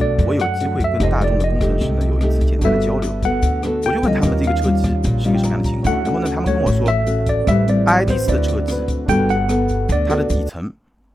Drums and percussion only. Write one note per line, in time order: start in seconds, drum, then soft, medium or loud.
0.19 kick medium
0.19 closed hi-hat soft
0.40 cross-stick soft
0.40 closed hi-hat soft
0.60 closed hi-hat soft
0.80 kick medium
0.80 closed hi-hat soft
1.00 kick medium
1.00 cross-stick medium
1.00 closed hi-hat medium
1.21 closed hi-hat soft
1.40 closed hi-hat soft
1.61 kick soft
1.61 cross-stick medium
1.61 closed hi-hat soft
1.81 kick medium
1.81 closed hi-hat medium
2.01 closed hi-hat soft
2.21 cross-stick medium
2.21 closed hi-hat soft
2.41 kick soft
2.41 closed hi-hat soft
2.61 kick medium
2.61 closed hi-hat medium
2.61 shaker medium
2.82 closed hi-hat soft
2.82 shaker soft
3.02 cross-stick medium
3.02 closed hi-hat soft
3.02 shaker medium
3.22 kick soft
3.22 closed hi-hat soft
3.22 shaker soft
3.42 kick medium
3.42 closed hi-hat medium
3.42 shaker medium
3.63 cross-stick medium
3.63 closed hi-hat soft
3.63 shaker soft
3.82 closed hi-hat soft
3.82 shaker medium
4.03 kick soft
4.03 closed hi-hat soft
4.03 shaker soft
4.22 kick medium
4.22 cross-stick medium
4.22 closed hi-hat medium
4.22 shaker medium
4.43 closed hi-hat soft
4.43 shaker soft
4.62 closed hi-hat soft
4.62 shaker medium
4.83 kick soft
4.83 cross-stick medium
4.83 closed hi-hat soft
4.83 shaker soft
5.03 kick medium
5.03 closed hi-hat medium
5.03 shaker medium
5.24 closed hi-hat soft
5.24 shaker soft
5.43 cross-stick medium
5.43 closed hi-hat soft
5.43 shaker medium
5.64 kick soft
5.64 closed hi-hat soft
5.64 shaker soft
5.84 kick medium
5.84 closed hi-hat medium
5.84 shaker medium
6.05 closed hi-hat soft
6.05 shaker soft
6.26 cross-stick medium
6.26 closed hi-hat soft
6.26 shaker medium
6.46 kick soft
6.46 closed hi-hat soft
6.46 shaker soft
6.66 kick medium
6.66 closed hi-hat soft
6.66 shaker medium
6.86 cross-stick medium
6.86 closed hi-hat soft
6.86 shaker soft
7.07 closed hi-hat soft
7.07 shaker medium
7.26 kick medium
7.26 closed hi-hat soft
7.26 shaker soft
7.47 kick medium
7.47 cross-stick medium
7.47 closed hi-hat medium
7.47 shaker medium
7.68 closed hi-hat soft
7.68 shaker soft
7.88 closed hi-hat soft
7.88 shaker medium
8.08 kick soft
8.08 cross-stick soft
8.08 closed hi-hat soft
8.08 shaker soft
8.28 kick medium
8.28 closed hi-hat medium
8.28 shaker medium
8.48 closed hi-hat soft
8.48 shaker soft
8.68 cross-stick medium
8.68 closed hi-hat soft
8.68 shaker medium
8.88 kick soft
8.88 closed hi-hat soft
8.88 shaker soft
9.08 kick medium
9.08 closed hi-hat soft
9.08 shaker medium
9.29 closed hi-hat soft
9.29 shaker soft
9.49 cross-stick medium
9.49 closed hi-hat soft
9.49 shaker medium
9.68 kick soft
9.68 closed hi-hat soft
9.68 shaker soft
9.89 kick medium
9.89 closed hi-hat soft
9.89 shaker medium
10.10 cross-stick medium
10.10 closed hi-hat soft
10.10 shaker soft
10.29 closed hi-hat soft
10.29 shaker medium